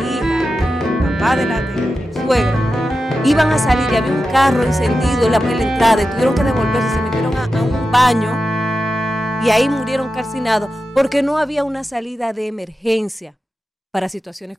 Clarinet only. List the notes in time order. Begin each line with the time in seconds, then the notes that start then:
0.02 B3
0.21 E4
0.44 D#4
0.62 B3
0.83 A3
1.02 G3
2.17 C4
2.34 B3
2.54 A3
2.71 B3
2.89 C4
3.16 A3
3.29 G3
3.51 A3
3.69 B3
3.89 A3
4.07 G3
4.24 F#3
4.46 G3
4.65 F#3
4.87 C4
5.03 B3
5.24 A3
5.43 B3
5.59 C4
5.86 A3
5.97 G3
6.19 B3
6.39 A3
7.70 A3